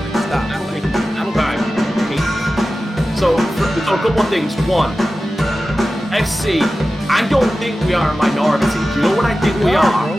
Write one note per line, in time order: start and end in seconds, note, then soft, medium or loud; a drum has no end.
0.00 0.34 G3 loud
0.00 0.24 D4 medium
0.00 0.35 D4 loud
0.00 0.24 G4 medium
0.00 0.35 G4 loud
0.00 0.24 D5 medium
0.00 0.15 G5 loud
0.14 0.35 A5 medium
0.14 snare loud
0.14 open hi-hat medium
0.30 0.54 A2 loud
0.30 0.49 E4 medium
0.30 0.49 A4 medium
0.30 0.49 C#5 medium
0.30 kick loud
0.35 0.54 E3 medium
0.35 0.55 A3 loud
0.35 0.55 A5 loud
0.51 0.94 G2 medium
0.51 0.94 D3 loud
0.51 0.78 D4 loud
0.51 0.78 G4 medium
0.51 0.79 D5 loud
0.51 open hi-hat medium
0.55 0.95 G3 loud
0.84 0.96 A5 loud
0.84 kick medium
0.92 1.34 A2 loud
0.92 1.35 E3 medium
0.92 1.35 A3 medium
0.92 1.06 E4 medium
0.92 1.06 A4 medium
0.92 1.07 C#5 medium
0.92 snare loud
0.92 open hi-hat medium
0.99 1.10 G5 medium
1.12 1.26 E4 medium
1.12 1.27 A4 medium
1.12 1.26 C#5 medium
1.12 1.24 E5 medium
1.26 1.37 C5 loud
1.32 1.59 E4 medium
1.32 1.59 A4 medium
1.32 1.60 C#5 medium
1.32 kick loud
1.32 snare medium
1.36 1.56 D3 loud
1.36 1.56 A3 loud
1.36 1.56 D4 loud
1.36 1.52 A5 medium
1.52 1.64 G5 medium
1.52 snare medium
1.56 1.76 A2 medium
1.56 1.76 E3 loud
1.56 1.76 A3 loud
1.63 1.78 E5 medium
1.75 2.16 D3 medium
1.75 2.17 A3 medium
1.75 2.01 D4 medium
1.75 2.17 D4 loud
1.75 2.01 A4 medium
1.75 2.01 D5 medium
1.75 1.88 D5 medium
1.75 snare loud
1.89 2.15 D5 medium
1.96 snare medium
2.17 2.36 A2 medium
2.17 2.36 E3 loud
2.17 2.37 A3 loud
2.17 2.42 E4 medium
2.17 2.43 A4 medium
2.17 2.42 C#5 medium
2.17 kick loud
2.17 crash loud
2.37 2.53 A2 medium
2.37 2.53 E3 medium
2.47 kick medium
2.57 2.76 C3 medium
2.57 2.77 G3 loud
2.57 2.77 C4 loud
2.57 2.82 E4 medium
2.57 2.83 A4 medium
2.57 2.83 C#5 medium
2.57 snare loud
2.57 open hi-hat medium
2.78 2.94 A2 medium
2.78 2.94 E3 medium
2.97 3.17 A2 loud
2.97 3.17 E3 medium
2.97 3.17 A3 loud
2.97 3.19 E4 medium
2.97 3.19 A4 medium
2.97 3.18 B4 loud
2.97 kick loud
2.97 open hi-hat medium
3.18 3.57 G3 loud
3.18 3.50 D4 medium
3.18 3.58 D4 loud
3.18 3.50 G4 medium
3.18 3.58 G4 loud
3.18 3.51 D5 loud
3.18 kick medium
3.37 snare loud
3.37 open hi-hat medium
3.56 3.76 A2 medium
3.56 3.77 E3 loud
3.56 3.77 A3 loud
3.56 4.07 E4 loud
3.56 kick loud
3.56 crash loud
3.60 4.07 A4 medium
3.60 4.08 C#5 loud
3.77 3.97 D3 loud
3.77 3.97 A3 loud
3.77 3.98 D4 loud
3.98 4.14 A2 medium
3.98 4.14 E3 medium
4.08 kick medium
4.17 4.58 E3 medium
4.17 4.58 B3 loud
4.17 4.44 E4 medium
4.17 4.59 E4 loud
4.17 4.43 B4 medium
4.17 4.44 E5 loud
4.17 snare loud
4.17 open hi-hat medium
4.56 4.78 C3 loud
4.56 4.78 G3 loud
4.56 4.83 E4 loud
4.56 4.83 A4 loud
4.56 4.83 C#5 loud
4.56 kick loud
4.56 open hi-hat medium
4.61 4.79 C4 loud
4.78 4.98 A2 medium
4.78 4.99 E3 loud
4.78 4.99 A3 loud
4.78 kick medium
4.98 5.15 A2 medium
4.98 5.15 E3 medium
4.98 5.24 E4 medium
4.98 5.25 A4 medium
4.98 5.25 C#5 loud
4.98 snare loud
4.98 open hi-hat medium
5.18 5.38 G3 medium
5.18 5.39 D4 loud
5.18 5.39 G4 medium
5.38 5.57 A2 loud
5.38 5.58 E3 loud
5.38 5.59 A3 loud
5.38 5.65 E4 loud
5.38 5.65 A4 medium
5.38 5.65 B4 loud
5.38 kick loud
5.38 crash loud
5.58 5.75 A2 medium
5.58 5.75 E3 medium
5.69 kick medium
5.78 5.99 C3 medium
5.78 5.99 G3 loud
5.78 5.99 C4 loud
5.78 6.04 E4 medium
5.78 6.05 A4 medium
5.78 6.05 C#5 loud
5.78 snare loud
5.78 open hi-hat medium
6.00 6.16 A2 medium
6.00 6.16 E3 medium
6.18 6.39 A2 loud
6.18 6.40 E3 loud
6.18 6.40 A3 loud
6.18 6.39 E4 medium
6.18 6.40 A4 medium
6.18 6.39 B4 loud
6.18 kick loud
6.18 open hi-hat medium
6.40 6.80 G3 medium
6.40 6.73 D4 medium
6.40 6.80 D4 loud
6.40 6.73 G4 medium
6.40 6.81 G4 loud
6.40 6.73 D5 loud
6.40 kick medium
6.60 snare loud
6.60 open hi-hat medium
6.77 6.95 E4 loud
6.77 6.96 A4 medium
6.77 6.96 C#5 loud
6.77 kick loud
6.82 7.01 A2 medium
6.82 7.01 E3 medium
6.82 7.01 A3 loud
6.98 7.40 G2 medium
6.98 7.41 D3 loud
6.98 7.25 D4 medium
6.98 7.25 G4 medium
6.98 7.25 D5 loud
6.98 open hi-hat medium
7.03 7.41 G3 loud
7.31 kick medium
7.37 7.64 E4 medium
7.37 7.64 A4 medium
7.37 7.65 C#5 loud
7.37 open hi-hat medium
7.41 7.81 A2 medium
7.41 7.81 E3 loud
7.41 7.81 A3 loud
7.41 snare loud
7.77 8.04 E4 loud
7.77 8.05 A4 medium
7.77 8.05 B4 loud
7.77 kick loud
7.77 open hi-hat medium
7.82 8.01 D3 loud
7.82 8.01 A3 loud
7.82 8.02 D4 loud
8.01 8.21 A2 medium
8.01 8.21 E3 medium
8.01 8.21 A3 loud
8.01 kick medium
8.19 8.60 D3 medium
8.19 8.61 A3 loud
8.19 8.46 D4 medium
8.19 8.62 D4 loud
8.19 8.46 A4 medium
8.19 8.46 D5 medium
8.19 snare loud
8.19 open hi-hat medium
8.42 snare medium
8.61 10.18 D3 medium
8.61 10.18 A3 loud
8.61 8.80 C#5 loud
8.61 kick loud
8.61 snare loud
8.61 crash loud
8.65 10.18 D4 loud
8.80 9.22 D5 loud
8.80 kick medium
9.02 snare loud
9.02 open hi-hat medium
9.21 9.59 F#5 loud
9.21 kick loud
9.42 kick loud
9.42 snare loud
9.42 open hi-hat medium
9.61 10.03 F#5 loud
9.61 kick loud
9.82 snare loud
9.82 open hi-hat medium
10.03 10.18 E5 loud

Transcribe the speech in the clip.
Like, stop. I don't Like, think I don't think it's gonna be better than Hades. yeah. So, for, so a couple of things. One, FC. I don't think we are a minority. Do you know what I think we, we, are, are? bro.